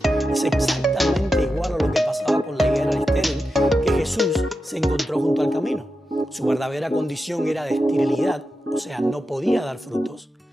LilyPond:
<<
  \new Staff \with { instrumentName = "Synth pluck" } { \time 4/4 \key aes \mixolydian \tempo 4 = 94 ees''16 r8 ees''16 r16 des''16 des''16 r16 c''8. r16 ees''8. r16 | ees''16 r8 des''16 r8 des''16 bes'16 aes'16 r16 bes'16 r4 r16 | r1 | r1 | }
  \new Staff \with { instrumentName = "Tonewheel organ" } { \time 4/4 \key aes \mixolydian <des' ees' aes'>8. <des' ees' aes'>16 r8 <des' ees' aes'>16 r16 <c' ees' aes'>16 r8 <c' ees' aes'>16 r8 <c' ees' aes'>16 r16 | <des' ees' aes'>8. <des' ees' aes'>16 r8 <des' ees' aes'>16 r16 <des' ges' bes'>16 r8 <des' ges' bes'>16 r8 <des' ges' bes'>16 r16 | <des' ees' aes'>8. <des' ees' aes'>16 r8 <des' ees' aes'>16 r16 <c' ees' aes'>16 r8 <c' ees' aes'>16 r8 <c' ees' aes'>16 r16 | <des' ees' aes'>8. <des' ees' aes'>16 r8 <des' ees' aes'>16 r16 <bes des' ges'>16 r8 <bes des' ges'>16 r8 <bes des' ges'>16 r16 | }
  \new Staff \with { instrumentName = "Analog synth bass" } { \clef bass \time 4/4 \key aes \mixolydian des,8 r16 c,8. des,8 aes,,8. aes,,16 r4 | des,8. c,8. des,8 ges,,8 r4. | r1 | r1 | }
  \new DrumStaff \with { instrumentName = "Drums" } \drummode { \time 4/4 <hh bd>16 hh16 hh16 bd16 <hh sn>8 <hh sn>16 bd16 <hh bd>8 hh16 bd16 <hh sn>8 hh8 | <hh bd>16 hh16 hh16 bd16 <hh sn>16 hh16 hh16 bd16 <hh bd>8 <hh sn>16 bd16 <hh ss>8 <hh bd>16 sn16 | r4 r4 r4 r4 | r4 r4 r4 r4 | }
>>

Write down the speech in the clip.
Es exactamente igual a lo que pasaba con la higuera estéril que Jesús se encontró junto al camino. Su verdadera condición era de esterilidad, o sea, no podía dar frutos.